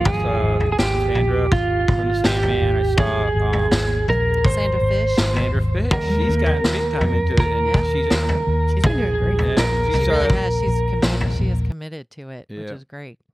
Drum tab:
SD |----o-------o---|----o-------o---|----o-------o---|----o-------o---|
FT |o--o--o------o--|o--o--o------o--|o--o--o------o--|o--o--o------o--|
BD |o-------o-o-----|o-------o-------|o-------o-o-----|o-------o-------|